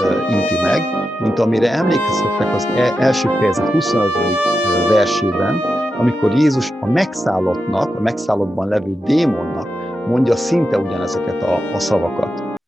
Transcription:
X:1
M:3/4
L:1/16
Q:1/4=101
K:Eb
V:1 name="Trumpet"
e8- e2 z2 | c4 F4 A2 c2 | d12 | e4 B4 A2 G E |
F8 z4 | G4 c2 B2 B2 c2 | d2 B6 A4 |]
V:2 name="Flugelhorn"
e8- e2 z2 | c4 F4 A2 c2 | d12 | e4 B4 A2 G E |
F8 z4 | G2 F2 F4 G4 | G8 F4 |]
V:3 name="French horn"
C2 B,2 C2 z2 B,4 | A,8 C4 | D2 F2 A2 F6 | E2 C2 D4 C4 |
B,8- B,2 z2 | C4 B,8- | B,4 A,2 G,2 A,4 |]
V:4 name="Trombone"
G,2 G,2 G,2 G,2 G,2 G,2 | F,2 F,2 F,2 F,2 F,2 F,2 | B,2 B,2 B,2 B,2 B,2 B,2 | B,2 B,2 B,2 B,2 C2 C2 |
E2 E2 E2 E2 D2 D2 | E2 D2 C8 | B,4 D4 F2 D2 |]
V:5 name="Tuba" clef=bass
G,,,2 G,,,2 G,,,2 G,,,2 G,,,2 G,,,2 | A,,,2 A,,,2 A,,,2 A,,,2 A,,,2 A,,,2 | A,,,2 A,,,2 A,,,2 A,,,2 A,,,2 A,,,2 | G,,,2 G,,,2 G,,,2 G,,,2 A,,,2 A,,,2 |
B,,,2 B,,,2 B,,,2 B,,,2 B,,,2 B,,,2 | E,,4 F,,4 E,,4 | D,,4 E,,4 C,,4 |]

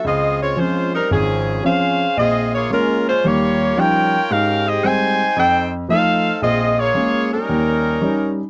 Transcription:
X:1
M:4/4
L:1/8
Q:"Swing" 1/4=113
K:Dblyd
V:1 name="Saxophone section"
[CFAe] [A,CFd] [A,DFc] [G,CEB] [F,CDA]2 [DAcf]2 | [CFAe] [B,FAd] [A,DFB] [A,DFc] [B,FGd]2 [FBdg]2 | [DGBf] [CGAe] [Ecga]2 [E=Acg] z [EAcf]2 | [CFAe] [B,FAd]2 [G,DEB]4 z |]
V:2 name="Grand piano" clef=bass
D,,2 [F,CD] z A,,,2 [F,CD] z | B,,,2 [A,B,D] z [E,,G,]2 [F,G,DE] z | A,,2 [G,A,C] z F,,2 [F,=A,E] z | B,,,2 [A,B,D] z E,,2 [G,DE] z |]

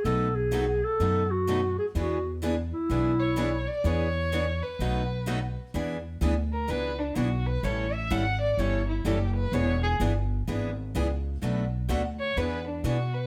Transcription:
X:1
M:4/4
L:1/8
Q:"Swing" 1/4=127
K:Emix
V:1 name="Violin"
z8 | z4 z c2 d | c3 B4 z | z3 ^A B D F B |
c e f d c E =G B | c G z6 | z3 c B D F B |]
V:2 name="Clarinet"
A G2 A2 F2 G | F2 z E4 z | z8 | z8 |
z8 | z8 | z8 |]
V:3 name="Steel-string acoustic guitar"
[B,,F,A,^DFB] z [B,,F,A,DFB] z [B,,F,A,DFB] z [B,,F,A,DFB] z | [E,B,DGB] z [E,B,DGB] z [E,B,DGB] z [E,B,DGB] z | [E,B,DGB] z [E,B,DGB] z [B,,F,A,^DFB] z [B,,F,A,DFB] z | [E,B,DGB] z [E,B,DGB] z [E,B,DGB] z [E,B,DGB] z |
[E,=G,CEA] z [E,G,CEA] z [E,G,CEA] z [E,G,CEA] z | [E,B,DGB] z [E,B,DGB] z [E,B,DGB] z [E,B,DGB] z | [B,,F,A,DFB] z [B,,F,A,DFB] z [E,B,DGB] z [E,B,DGB] z |]
V:4 name="Steel-string acoustic guitar"
[B,,F,A,^DF] z [B,,F,A,DF] z [B,,F,A,DF] z [B,,F,A,DF] z | [E,B,DG] z [E,B,DG] z [E,B,DG] z [E,B,DG] z | [E,B,DG] z [E,B,DG] z [B,,F,A,^DF] z [B,,F,A,DF] z | [E,B,DG] z [E,B,DG] z [E,B,DG] z [E,B,DG] z |
[E,=G,CEA] z [E,G,CEA] z [E,G,CEA] z [E,G,CEA] z | [E,B,DG] z [E,B,DG] z [E,B,DG] z [E,B,DG] z | [B,,F,A,DF] z [B,,F,A,DF] z [E,B,DG] z [E,B,DG] z |]
V:5 name="Upright bass" clef=bass
B,,,4 F,,4 | E,,4 B,,,4 | E,,4 B,,,4 | E,,2 D,,2 C,,2 B,,,2 |
A,,,2 G,,,2 =G,,,2 F,,,2 | E,,,2 =G,,,2 ^G,,,2 C,,2 | B,,,2 D,,2 E,,2 B,,2 |]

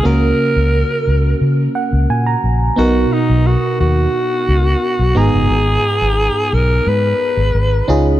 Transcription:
X:1
M:4/4
L:1/16
Q:1/4=88
K:G#dor
V:1 name="Alto saxophone"
A8 z8 | F2 D2 F2 F8 G2- | G6 A2 B6 z2 |]
V:2 name="FM electric piano"
[A,CFA]16 | [B,DFA]12- [B,DFA]2 [B,DGa]2- | [B,DGa]12- [B,DGa]2 [CDEG]2 |]
V:3 name="FM electric piano" clef=bass
C,6 z4 f2 g a3 | B,,6 z8 G,,2- | G,,4 z8 z2 C,2 |]
V:4 name="Fingered electric bass" clef=bass
C,,2 z C,,2 z C,,2 C,2 z C,, A,,2 A,,,2 | B,,,2 z B,,,2 z D,,2 z2 C,,2 z B,,, G,,, F,,, | G,,,2 z G,,,2 z B,,,2 G,,2 z G,,, G,,,2 C,,2 |]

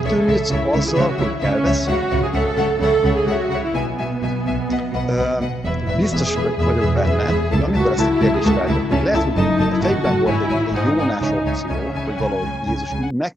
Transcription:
X:1
M:4/4
L:1/16
Q:1/4=129
K:Alyd
V:1 name="Violin section"
e2 e2 e2 e2 e2 e2 e2 e2 | f2 f2 f2 f2 f2 f2 f2 f2 | g2 g2 g2 g2 f2 f2 f2 f2 | e2 e2 e2 e2 e2 e2 e2 e2 |
a2 a2 a2 a2 a2 a2 a2 a2 | [K:C#m] a2 a2 a2 a2 g2 g2 g2 g2 | g2 g2 g2 g2 g2 g2 g2 g2 |]
V:2 name="Violin section"
[ce]2 [ce]2 [ce]2 [ce]2 [ce]2 [ce]2 [ce]2 [ce]2 | [ce]2 [ce]2 [ce]2 [ce]2 [ce]2 [ce]2 [ce]2 [ce]2 | e2 e2 e2 e2 [Bd]2 [Bd]2 [Bd]2 [Bd]2 | [Be]2 [Be]2 [Be]2 [Be]2 [Be]2 [Be]2 [Be]2 [Be]2 |
[Ae]2 [Ae]2 [Ae]2 [Ae]2 [Ae]2 [Ae]2 [Ae]2 [Ae]2 | [K:C#m] [Ad]2 [Ad]2 [Ad]2 [Ad]2 [ce]2 [ce]2 [^Bf]2 [Bf]2 | [ce]2 [ce]2 e3 f g4 g3 f |]
V:3 name="Viola section"
A4 E3 G F2 E2 C4 | F3 G A4 A3 G F3 E | B,12- B,2 z2 | E3 F G4 G3 F G4 |
A2 F2 E3 G F2 E2 C2 E2 | [K:C#m] D3 E F4 E4 D4 | D4 C8 z4 |]
V:4 name="Cello section" clef=bass
C,2 C,2 C,2 C,2 C,2 C,2 C,2 C,2 | C,2 C,2 C,2 C,2 C,2 C,2 C,2 C,2 | B,,2 B,,2 B,,2 B,,2 B,,2 B,,2 B,,2 B,,2 | E,,2 E,,2 E,,2 E,,2 E,,2 E,,2 E,,2 E,,2 |
C,,2 C,,2 C,,2 C,,2 C,,2 C,,2 C,,2 C,,2 | [K:C#m] F,,2 F,,2 F,,2 F,,2 G,,2 G,,2 G,,2 G,,2 | C,2 C,2 C,2 C,2 C,2 C,2 C,2 C,2 |]
V:5 name="Double bass section" clef=bass
C,,2 C,,2 C,,2 C,,2 C,,2 C,,2 C,,2 C,,2 | C,,2 C,,2 C,,2 C,,2 C,,2 C,,2 C,,2 C,,2 | B,,,2 B,,,2 B,,,2 B,,,2 B,,,2 B,,,2 B,,,2 B,,,2 | E,,,2 E,,,2 E,,,2 E,,,2 E,,,2 E,,,2 E,,,2 E,,,2 |
C,,2 C,,2 C,,2 C,,2 C,,2 C,,2 C,,2 C,,2 | [K:C#m] F,,,2 F,,,2 F,,,2 F,,,2 G,,,2 G,,,2 G,,,2 G,,,2 | C,,2 C,,2 C,,2 C,,2 C,,2 C,,2 C,,2 C,,2 |]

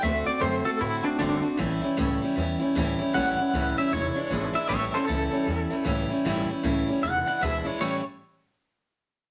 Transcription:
X:1
M:4/4
L:1/8
Q:"Swing" 1/4=154
K:Amix
V:1 name="Clean electric guitar"
e d =c A E D D2 | z8 | f3 e c3 e | [ce] [A=c] A4 z2 |
z4 f f e c | c z6 z |]
V:2 name="Steel-string acoustic guitar"
[D,A,=CF] [A,CF] [D,A,CF] [A,CF] [D,A,CF] [A,CF] [D,A,CF] [A,CF] | [A,,E,G,CE] [G,CE] [A,,E,G,CE] [G,CE] [E,G,CE] [G,CE] [A,,E,G,CE] [G,CE] | [A,,E,G,CE] [G,CE] [A,,E,G,CE] [G,CE] [E,^G,DE] [E,G,DE] [E,,B,,E,G,DE] [E,G,DE] | [A,,E,G,CE] [G,CE] [A,,E,G,CE] [G,CE] [E,G,CE] [G,CE] [A,,E,G,CE] [G,CE] |
[A,,E,G,CE] [G,CE] [A,,E,G,CE] [G,CE] [E,^G,DE] [E,G,DE] [E,,B,,E,G,DE] [E,G,DE] | [A,,E,G,CE] z6 z |]
V:3 name="Upright bass" clef=bass
D,, z F,, z A,, z G,,, z | A,,, z C,, z E,, z D,, z | A,,, z C,, z E,,, z ^G,,, z | A,,, z C,, z E,, z C,, z |
G,,, z C,, z E,,, z D,, z | A,,, z6 z |]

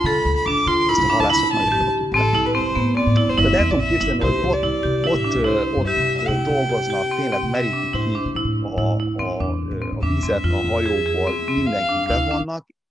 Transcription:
X:1
M:5/4
L:1/16
Q:1/4=144
K:C
V:1 name="Violin"
b3 b d'2 c'2 b3 a b2 a4 z2 | A3 B c4 d3 c e3 d e3 z | c3 d4- d e4 c4 e3 e | g12 e4 c3 z |
z16 e4- | e12 f4 f3 z |]
V:2 name="Marimba"
A4 D2 F2 E2 D2 E4 G4 | C2 E2 C2 B,2 C2 E2 E2 C4 E2 | G4 E2 G2 E2 D2 E4 G4 | E4 G2 G2 C2 C4 D2 E2 D2 |
E4 E2 E2 C2 D4 C2 D2 C2 | F4 _A2 A2 C2 C4 D2 E2 D2 |]
V:3 name="Upright bass" clef=bass
D, z D,, z D,, z D,2 z C,, z D,,2 z2 A,,,2 D,3 | A,,,2 C,,2 G,,,2 A,,3 A,, z G,,, G,,,2 E,, A,,,3 G,,, z | C,, z C,, z C,, z C,2 z A,,, z C,,2 z2 G,,2 C,3 | C,2 C,8 z C,4- C, A,,2 z B,, |
A,, A,,2 z A,,4 E,, z E,,3 A,, z A,, E,,2 G,,2 | F,,2 F,,8 z F,,4- F,, D,,2 z C,, |]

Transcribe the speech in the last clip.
Ezt a halászok nagyon jól tudták. Tehát el tudom képzelni, hogy ott, ott, ott dolgoznak, tényleg merítik ki a, a, a vizet a hajóból, mindenkit bevonnak,